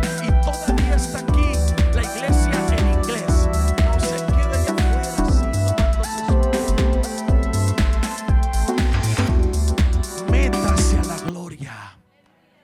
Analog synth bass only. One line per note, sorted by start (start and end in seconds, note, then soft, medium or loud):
0.28 0.38 A1 loud
0.68 0.98 A1 medium
1.28 1.47 E2 medium
1.53 1.72 D2 medium
1.78 1.88 D2 medium
1.93 2.00 E2 medium
2.68 2.75 D2 medium
2.93 3.00 E2 medium
3.28 3.47 E2 medium
3.53 3.72 D2 medium
3.78 3.88 D2 medium
3.93 4.00 E2 medium
4.28 4.38 E2 loud
4.53 4.63 E2 medium
5.18 5.25 E1 medium
5.28 5.47 A1 loud
5.53 5.72 G2 medium
5.78 5.88 G1 medium
5.93 6.00 A1 medium
6.68 6.75 G1 medium
6.93 7.00 A1 medium
7.28 7.47 A1 loud
7.53 7.72 G2 medium
7.78 7.88 G1 medium
7.93 8.00 A1 medium
8.28 8.38 A1 loud
8.53 8.63 A1 medium
8.93 9.00 G2 medium
9.03 9.13 A2 medium
9.18 9.25 G2 medium
9.28 9.47 E2 medium
9.53 9.72 D2 medium
9.78 9.88 D2 medium
9.93 10.00 E2 medium
10.68 10.75 D2 medium
10.93 11.00 E2 medium